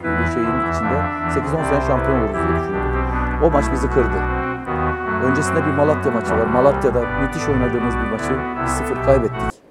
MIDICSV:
0, 0, Header, 1, 2, 480
1, 0, Start_track
1, 0, Tempo, 774194
1, 22, Time_signature, 3, 2, 24, 8
1, 5891, End_track
2, 0, Start_track
2, 0, Title_t, "Pipe organ"
2, 0, Program_c, 0, 19
2, 18, Note_on_c, 0, 64, 80
2, 18, Note_on_c, 0, 71, 70
2, 20, Note_on_c, 0, 52, 93
2, 21, Note_on_c, 0, 40, 97
2, 167, Note_off_c, 0, 71, 0
2, 169, Note_off_c, 0, 40, 0
2, 169, Note_off_c, 0, 52, 0
2, 262, Note_on_c, 0, 50, 85
2, 263, Note_on_c, 0, 38, 83
2, 263, Note_on_c, 0, 76, 65
2, 364, Note_off_c, 0, 38, 0
2, 364, Note_off_c, 0, 50, 0
2, 380, Note_on_c, 0, 40, 89
2, 383, Note_on_c, 0, 52, 84
2, 429, Note_off_c, 0, 64, 0
2, 482, Note_off_c, 0, 40, 0
2, 483, Note_off_c, 0, 52, 0
2, 502, Note_on_c, 0, 41, 81
2, 502, Note_on_c, 0, 62, 69
2, 504, Note_on_c, 0, 53, 88
2, 647, Note_off_c, 0, 41, 0
2, 648, Note_off_c, 0, 53, 0
2, 741, Note_on_c, 0, 40, 84
2, 743, Note_on_c, 0, 52, 88
2, 840, Note_off_c, 0, 40, 0
2, 841, Note_off_c, 0, 52, 0
2, 857, Note_on_c, 0, 38, 80
2, 857, Note_on_c, 0, 50, 83
2, 873, Note_off_c, 0, 76, 0
2, 907, Note_off_c, 0, 62, 0
2, 957, Note_off_c, 0, 38, 0
2, 957, Note_off_c, 0, 50, 0
2, 967, Note_on_c, 0, 36, 90
2, 968, Note_on_c, 0, 74, 71
2, 969, Note_on_c, 0, 48, 82
2, 970, Note_on_c, 0, 60, 77
2, 1072, Note_off_c, 0, 74, 0
2, 1086, Note_on_c, 0, 72, 72
2, 1118, Note_off_c, 0, 60, 0
2, 1191, Note_off_c, 0, 72, 0
2, 1207, Note_on_c, 0, 64, 69
2, 1208, Note_on_c, 0, 71, 70
2, 1312, Note_off_c, 0, 71, 0
2, 1326, Note_on_c, 0, 69, 68
2, 1357, Note_off_c, 0, 64, 0
2, 1380, Note_off_c, 0, 36, 0
2, 1382, Note_off_c, 0, 48, 0
2, 1431, Note_off_c, 0, 69, 0
2, 1445, Note_on_c, 0, 40, 80
2, 1445, Note_on_c, 0, 52, 84
2, 1445, Note_on_c, 0, 64, 94
2, 1445, Note_on_c, 0, 67, 78
2, 1595, Note_off_c, 0, 52, 0
2, 1595, Note_off_c, 0, 64, 0
2, 1596, Note_off_c, 0, 40, 0
2, 1689, Note_on_c, 0, 35, 73
2, 1689, Note_on_c, 0, 47, 70
2, 1689, Note_on_c, 0, 62, 79
2, 1793, Note_off_c, 0, 62, 0
2, 1814, Note_on_c, 0, 60, 88
2, 1860, Note_off_c, 0, 67, 0
2, 1915, Note_off_c, 0, 60, 0
2, 1926, Note_on_c, 0, 62, 72
2, 1928, Note_on_c, 0, 59, 85
2, 2076, Note_off_c, 0, 62, 0
2, 2077, Note_off_c, 0, 59, 0
2, 2166, Note_on_c, 0, 57, 82
2, 2168, Note_on_c, 0, 64, 66
2, 2270, Note_off_c, 0, 57, 0
2, 2287, Note_on_c, 0, 59, 88
2, 2317, Note_off_c, 0, 64, 0
2, 2391, Note_off_c, 0, 59, 0
2, 2410, Note_on_c, 0, 66, 69
2, 2412, Note_on_c, 0, 57, 78
2, 2514, Note_off_c, 0, 57, 0
2, 2530, Note_on_c, 0, 62, 85
2, 2633, Note_off_c, 0, 62, 0
2, 2649, Note_on_c, 0, 60, 79
2, 2721, Note_off_c, 0, 35, 0
2, 2721, Note_off_c, 0, 47, 0
2, 2798, Note_off_c, 0, 60, 0
2, 2823, Note_off_c, 0, 66, 0
2, 2885, Note_on_c, 0, 59, 91
2, 2887, Note_on_c, 0, 39, 70
2, 2888, Note_on_c, 0, 51, 79
2, 2889, Note_on_c, 0, 66, 81
2, 3036, Note_off_c, 0, 59, 0
2, 3038, Note_off_c, 0, 39, 0
2, 3038, Note_off_c, 0, 51, 0
2, 3131, Note_on_c, 0, 54, 74
2, 3131, Note_on_c, 0, 57, 78
2, 3132, Note_on_c, 0, 42, 70
2, 3235, Note_off_c, 0, 57, 0
2, 3251, Note_on_c, 0, 59, 83
2, 3355, Note_off_c, 0, 59, 0
2, 3370, Note_on_c, 0, 60, 89
2, 3520, Note_off_c, 0, 60, 0
2, 3609, Note_on_c, 0, 59, 85
2, 3714, Note_off_c, 0, 59, 0
2, 3733, Note_on_c, 0, 57, 77
2, 3752, Note_off_c, 0, 54, 0
2, 3753, Note_off_c, 0, 42, 0
2, 3837, Note_off_c, 0, 57, 0
2, 3854, Note_on_c, 0, 40, 73
2, 3855, Note_on_c, 0, 52, 73
2, 3856, Note_on_c, 0, 55, 79
2, 3957, Note_off_c, 0, 40, 0
2, 3958, Note_off_c, 0, 52, 0
2, 3973, Note_on_c, 0, 38, 66
2, 3975, Note_on_c, 0, 50, 70
2, 4078, Note_off_c, 0, 38, 0
2, 4079, Note_off_c, 0, 50, 0
2, 4099, Note_on_c, 0, 36, 72
2, 4100, Note_on_c, 0, 48, 70
2, 4135, Note_off_c, 0, 66, 0
2, 4201, Note_off_c, 0, 36, 0
2, 4202, Note_off_c, 0, 48, 0
2, 4218, Note_on_c, 0, 47, 70
2, 4220, Note_on_c, 0, 35, 65
2, 4272, Note_off_c, 0, 55, 0
2, 4322, Note_off_c, 0, 47, 0
2, 4323, Note_off_c, 0, 35, 0
2, 4342, Note_on_c, 0, 43, 58
2, 4342, Note_on_c, 0, 59, 60
2, 4342, Note_on_c, 0, 71, 71
2, 4342, Note_on_c, 0, 74, 60
2, 4344, Note_on_c, 0, 31, 56
2, 4491, Note_off_c, 0, 43, 0
2, 4492, Note_off_c, 0, 71, 0
2, 4493, Note_off_c, 0, 31, 0
2, 4585, Note_on_c, 0, 33, 58
2, 4585, Note_on_c, 0, 45, 59
2, 4585, Note_on_c, 0, 69, 67
2, 4687, Note_off_c, 0, 69, 0
2, 4706, Note_on_c, 0, 67, 64
2, 4734, Note_off_c, 0, 33, 0
2, 4734, Note_off_c, 0, 45, 0
2, 4808, Note_off_c, 0, 67, 0
2, 4824, Note_on_c, 0, 35, 63
2, 4824, Note_on_c, 0, 47, 58
2, 4824, Note_on_c, 0, 66, 64
2, 4973, Note_off_c, 0, 35, 0
2, 4973, Note_off_c, 0, 47, 0
2, 4973, Note_off_c, 0, 66, 0
2, 5062, Note_on_c, 0, 50, 64
2, 5064, Note_on_c, 0, 64, 69
2, 5065, Note_on_c, 0, 38, 60
2, 5167, Note_off_c, 0, 64, 0
2, 5169, Note_off_c, 0, 74, 0
2, 5182, Note_on_c, 0, 66, 65
2, 5211, Note_off_c, 0, 50, 0
2, 5213, Note_off_c, 0, 38, 0
2, 5285, Note_off_c, 0, 66, 0
2, 5298, Note_on_c, 0, 48, 60
2, 5299, Note_on_c, 0, 36, 66
2, 5299, Note_on_c, 0, 76, 62
2, 5302, Note_on_c, 0, 64, 76
2, 5404, Note_off_c, 0, 64, 0
2, 5422, Note_on_c, 0, 69, 76
2, 5447, Note_off_c, 0, 48, 0
2, 5448, Note_off_c, 0, 36, 0
2, 5525, Note_off_c, 0, 69, 0
2, 5541, Note_on_c, 0, 67, 72
2, 5542, Note_on_c, 0, 35, 61
2, 5542, Note_on_c, 0, 47, 63
2, 5580, Note_off_c, 0, 59, 0
2, 5689, Note_off_c, 0, 35, 0
2, 5689, Note_off_c, 0, 67, 0
2, 5690, Note_off_c, 0, 47, 0
2, 5711, Note_off_c, 0, 76, 0
2, 5784, Note_on_c, 0, 45, 69
2, 5784, Note_on_c, 0, 66, 69
2, 5785, Note_on_c, 0, 57, 65
2, 5785, Note_on_c, 0, 78, 79
2, 5787, Note_on_c, 0, 33, 72
2, 5891, Note_off_c, 0, 33, 0
2, 5891, Note_off_c, 0, 45, 0
2, 5891, Note_off_c, 0, 57, 0
2, 5891, Note_off_c, 0, 66, 0
2, 5891, Note_off_c, 0, 78, 0
2, 5891, End_track
0, 0, End_of_file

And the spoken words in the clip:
e, şeyin içinde 8-10 sene şampiyon oluruz diye düşünüyorduk. O maç bizi kırdı. Öncesinde bir Malatya maçı Ma- var. Malatya'da müthiş oynadığımız bir maçı 1-0 kaybettik.